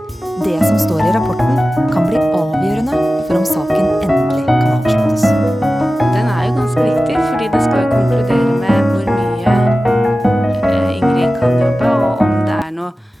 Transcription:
0.00 0.17 B2 medium
0.00 0.18 D#5 medium
0.22 0.41 F#4 medium
0.41 0.60 D#4 medium
0.61 0.85 G#2 medium
0.61 0.80 C#4 medium
0.61 0.85 E5 medium
0.80 0.99 D#4 medium
0.99 1.24 A2 medium
0.99 1.19 E4 medium
0.99 1.24 A5 medium
1.19 1.38 F#4 medium
1.39 1.63 B2 medium
1.39 1.63 E4 medium
1.39 1.57 G#5 medium
1.58 1.81 F#5 medium
1.77 2.01 C#3 medium
1.77 2.89 D#4 medium
1.96 2.15 E5 medium
2.15 2.39 D#3 medium
2.15 2.39 D#5 medium
2.53 2.78 C#3 medium
2.53 2.77 F#5 medium
2.92 3.16 D#3 medium
2.92 3.16 F#4 medium
2.92 3.16 D#5 medium
3.30 3.54 E3 medium
3.30 3.49 E4 medium
3.30 3.54 C#5 medium
3.50 3.69 D#4 medium
3.70 3.94 D#3 medium
3.70 3.88 F#4 medium
3.70 3.94 D#5 medium
3.90 4.08 G#4 medium
4.09 4.33 C#3 medium
4.09 4.27 F#4 medium
4.09 4.33 E5 medium
4.29 4.47 C#4 medium
4.48 4.71 B2 medium
4.48 4.71 D#4 medium
4.48 4.71 F#5 medium
4.85 5.09 A2 medium
4.85 5.04 E4 medium
4.85 5.09 D#5 medium
5.05 5.23 D#4 medium
5.23 5.47 G#2 medium
5.23 5.42 C#4 medium
5.23 5.47 E5 medium
5.43 5.61 B3 medium
5.62 5.86 C#3 medium
5.62 5.80 C#4 medium
5.62 5.86 F#5 medium
5.81 6.00 D#4 medium
6.00 6.75 B2 medium
6.00 6.24 E4 medium
6.00 6.75 G#5 medium
6.38 6.57 F#4 medium
6.57 6.76 G#4 medium
6.76 7.51 D#3 medium
6.76 7.00 B3 medium
6.76 6.95 D#5 medium
6.96 7.15 E5 medium
7.15 7.39 E4 medium
7.15 7.34 F#5 medium
7.34 7.53 G#5 medium
7.53 7.77 A#2 medium
7.53 7.72 D#4 medium
7.53 7.77 F#5 medium
7.72 7.96 C#4 medium
7.91 8.16 B2 medium
7.91 9.04 E5 medium
8.11 8.30 B3 medium
8.30 8.54 C#3 medium
8.30 8.54 A#3 medium
8.68 8.93 G#2 medium
8.68 8.93 C#4 medium
9.07 9.31 A#2 medium
9.07 9.32 A#3 medium
9.07 9.32 G#5 medium
9.46 9.70 B2 medium
9.46 9.70 G#3 medium
9.46 9.65 F#5 medium
9.66 9.85 E5 medium
9.85 10.09 A#2 medium
9.85 10.09 A#3 medium
9.85 10.04 F#5 medium
10.05 10.24 G#5 medium
10.24 10.49 G#2 medium
10.24 10.48 B3 medium
10.24 10.43 F#5 medium
10.44 10.62 D#5 medium
10.63 10.87 F#2 medium
10.63 10.87 C#4 medium
10.63 10.87 E5 medium
11.02 11.26 C#3 medium
11.02 11.26 A#3 medium
11.02 11.21 F#5 medium
11.22 11.41 E5 medium
11.42 11.66 B2 medium
11.42 11.66 B3 medium
11.42 11.61 D#5 medium
11.61 11.80 C#5 medium
11.80 12.05 A#2 medium
11.80 12.05 C#4 medium
11.80 12.00 D#5 medium
12.01 12.20 E5 medium
12.20 12.44 G#2 medium
12.20 12.62 D#4 medium
12.20 12.44 F#5 medium
12.59 12.62 F#2 medium
12.59 12.62 G#5 medium

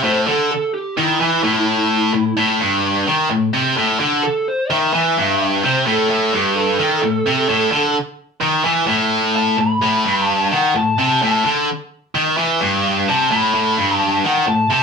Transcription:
0.03 0.26 A2 medium
0.03 0.27 C5 medium
0.27 0.50 D3 medium
0.27 0.51 A4 medium
0.52 0.74 A4 medium
0.74 0.97 G4 medium
0.97 1.20 D#3 loud
0.97 2.33 E4 medium
1.21 1.43 E3 medium
1.44 2.12 A2 medium
2.14 2.33 A2 medium
2.37 2.60 A2 medium
2.60 3.06 G2 medium
3.07 3.30 D#3 medium
3.31 3.49 A2 medium
3.53 3.76 C3 loud
3.77 3.99 A2 medium
4.00 4.23 D3 medium
4.23 4.46 A4 loud
4.48 4.70 C5 medium
4.70 4.93 D#3 medium
4.70 5.61 E5 medium
4.93 5.16 E3 medium
5.17 5.63 G2 medium
5.63 5.86 C3 loud
5.63 5.87 C5 medium
5.86 6.09 A2 medium
5.86 6.09 A4 medium
6.10 6.33 A2 medium
6.10 6.33 A4 medium
6.33 6.79 G2 medium
6.33 6.57 G4 medium
6.56 7.92 A4 medium
6.79 7.02 D#3 medium
7.03 7.22 A2 medium
7.26 7.49 C3 loud
7.49 7.72 A2 medium
7.72 7.95 D3 medium
8.41 8.65 D#3 medium
8.65 8.87 E3 medium
8.88 9.57 A2 medium
9.36 9.59 A5 medium
9.58 9.77 A2 medium
9.58 10.26 B5 medium
9.82 10.05 A2 loud
10.05 10.51 G2 medium
10.26 10.50 A5 medium
10.51 10.74 D#3 medium
10.51 10.75 F#5 medium
10.75 10.94 A2 medium
10.75 10.98 A5 medium
10.98 11.21 C3 loud
10.98 11.22 A5 medium
11.22 11.44 A2 medium
11.22 11.45 A5 medium
11.45 11.68 D3 medium
12.15 12.37 D#3 medium
12.38 12.61 E3 medium
12.61 13.07 G2 medium
13.08 13.31 C3 medium
13.08 13.31 A5 medium
13.31 13.53 A2 medium
13.31 13.94 B5 medium
13.54 13.77 A2 medium
13.78 14.23 G2 medium
13.94 14.22 A5 medium
14.24 14.47 D#3 medium
14.24 14.47 F#5 medium
14.47 14.66 A2 medium
14.47 14.70 A5 medium
14.70 14.82 C3 medium
14.70 14.82 A5 medium

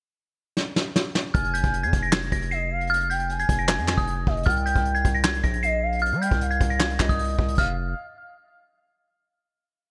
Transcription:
0.57 snare medium
0.76 snare medium
0.96 snare loud
1.15 snare loud
1.34 1.63 F1 loud
1.34 2.09 G#5 loud
1.34 1.52 F6 loud
1.34 kick loud
1.34 closed hi-hat medium
1.45 closed hi-hat medium
1.54 1.81 G6 medium
1.54 closed hi-hat medium
1.64 1.85 F1 loud
1.64 kick medium
1.64 closed hi-hat medium
1.74 closed hi-hat medium
1.83 1.93 F2 loud
1.83 2.01 G#6 medium
1.83 closed hi-hat medium
1.93 2.30 F1 loud
1.93 kick loud
1.93 closed hi-hat medium
2.03 2.11 A#6 medium
2.03 closed hi-hat soft
2.12 2.30 G#6 medium
2.12 snare loud
2.12 clap loud
2.22 closed hi-hat medium
2.32 3.45 F1 loud
2.32 2.50 A#6 medium
2.32 kick loud
2.32 closed hi-hat medium
2.42 closed hi-hat medium
2.51 2.70 D#5 medium
2.51 2.88 C7 medium
2.51 closed hi-hat medium
2.71 2.90 F5 medium
2.81 closed hi-hat soft
2.87 3.08 F6 loud
2.87 closed hi-hat medium
2.94 closed hi-hat medium
3.00 closed hi-hat medium
3.10 3.29 G5 medium
3.10 3.37 G6 medium
3.10 closed hi-hat medium
3.20 closed hi-hat medium
3.29 4.23 G#5 loud
3.29 closed hi-hat medium
3.39 3.57 G#6 medium
3.39 closed hi-hat medium
3.49 3.80 F1 loud
3.49 kick medium
3.49 closed hi-hat medium
3.59 3.67 A#6 medium
3.59 closed hi-hat soft
3.68 3.96 G#6 medium
3.68 snare loud
3.68 clap loud
3.78 3.97 F2 loud
3.78 closed hi-hat medium
3.88 snare loud
3.88 clap medium
3.97 4.26 F1 loud
3.97 4.43 D#6 medium
3.97 kick loud
3.97 closed hi-hat medium
4.07 closed hi-hat medium
4.27 4.46 F1 loud
4.27 4.45 D#5 medium
4.27 kick loud
4.37 closed hi-hat soft
4.43 4.74 C2 loud
4.43 5.20 G5 loud
4.43 4.63 F6 loud
4.43 kick loud
4.43 closed hi-hat medium
4.50 closed hi-hat medium
4.56 closed hi-hat medium
4.66 4.93 G6 medium
4.66 closed hi-hat medium
4.76 5.04 C2 loud
4.76 kick medium
4.76 closed hi-hat medium
4.85 closed hi-hat medium
4.95 5.12 G#6 medium
4.95 closed hi-hat medium
5.05 5.42 C2 loud
5.05 kick loud
5.05 closed hi-hat medium
5.15 5.23 A#6 medium
5.15 closed hi-hat soft
5.24 5.42 G#6 medium
5.24 snare loud
5.24 clap loud
5.34 closed hi-hat medium
5.44 6.13 A#1 loud
5.44 5.61 A#6 medium
5.44 kick medium
5.44 closed hi-hat medium
5.54 closed hi-hat medium
5.63 5.82 D#5 medium
5.63 6.00 C7 medium
5.63 closed hi-hat medium
5.83 6.01 F5 medium
5.92 closed hi-hat soft
5.99 6.19 F6 loud
5.99 closed hi-hat medium
6.05 closed hi-hat medium
6.12 6.30 G3 loud
6.12 closed hi-hat medium
6.22 6.40 G5 medium
6.22 6.49 G6 medium
6.22 closed hi-hat medium
6.31 6.59 C2 loud
6.31 kick medium
6.31 closed hi-hat medium
6.41 6.96 F5 medium
6.41 closed hi-hat medium
6.51 6.68 G#6 medium
6.51 closed hi-hat soft
6.61 6.98 C2 loud
6.61 kick loud
6.61 closed hi-hat medium
6.70 6.79 A#6 medium
6.70 closed hi-hat soft
6.80 7.07 G#6 medium
6.80 snare loud
6.80 clap loud
6.90 closed hi-hat medium
6.99 7.37 C2 loud
6.99 7.54 D#5 medium
6.99 kick loud
6.99 snare loud
6.99 clap medium
7.09 7.55 D#6 medium
7.09 kick loud
7.09 closed hi-hat medium
7.19 closed hi-hat medium
7.24 closed hi-hat medium
7.29 closed hi-hat medium
7.34 closed hi-hat soft
7.39 7.57 C2 loud
7.39 kick loud
7.48 closed hi-hat medium
7.55 7.94 F1 loud
7.55 7.76 F5 medium
7.55 7.76 F6 medium
7.55 kick loud
7.55 closed hi-hat medium
7.55 crash medium
7.61 closed hi-hat soft

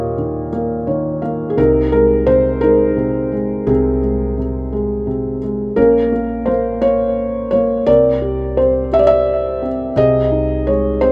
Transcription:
0.00 1.53 D#2 medium
0.00 1.54 A#2 medium
0.00 0.18 D#3 soft
0.00 0.52 A#3 soft
0.00 0.50 G4 medium
0.00 0.48 C#5 medium
0.00 1.60 D#5 medium
0.00 1.22 F5 loud
0.18 0.86 D#3 soft
0.52 1.21 A#3 medium
0.87 1.55 D#3 medium
0.87 1.20 C#5 medium
1.22 1.56 A#3 soft
1.22 1.55 F5 medium
1.50 1.57 G#4 medium
1.57 3.63 C2 medium
1.57 2.25 C3 medium
1.57 2.59 D#4 medium
1.57 1.91 A#4 medium
1.92 2.60 G#3 medium
1.92 2.28 A#4 medium
2.27 2.95 C3 soft
2.27 2.59 C5 medium
2.61 3.31 G#3 medium
2.61 3.63 D#4 medium
2.61 3.69 A#4 medium
2.97 3.65 C3 soft
3.32 4.00 G#3 soft
3.67 5.73 C2 medium
3.67 4.36 C3 medium
3.67 5.39 C4 medium
3.67 5.38 G#4 medium
4.02 4.71 G#3 soft
4.38 5.05 C3 soft
4.72 5.41 G#3 soft
5.07 5.75 C3 soft
5.43 5.76 G#3 soft
5.76 7.83 A#1 medium
5.76 6.11 A#3 medium
5.76 6.78 C#4 medium
5.76 6.49 A#4 medium
6.12 6.46 A#3 soft
6.46 6.80 A#3 soft
6.46 6.82 C5 medium
6.82 7.51 A#3 medium
6.82 7.49 C#5 medium
7.51 7.86 A#3 medium
7.51 7.87 C#5 medium
7.86 9.92 C2 medium
7.86 8.56 C4 medium
7.86 8.88 A#4 medium
7.86 8.59 D5 loud
8.22 8.91 G4 medium
8.57 9.61 C4 soft
8.57 8.93 C5 medium
8.93 9.94 G4 medium
8.93 8.99 E5 loud
8.99 9.06 D5 medium
9.07 9.67 E5 loud
9.62 9.96 C4 medium
9.96 11.11 C2 medium
9.96 11.11 C3 medium
9.96 10.98 G#4 medium
9.96 10.69 D#5 loud
10.31 11.11 D#4 soft
10.67 11.11 G#3 soft
10.67 11.03 C#5 medium
11.01 11.11 C4 medium
11.01 11.11 C5 medium

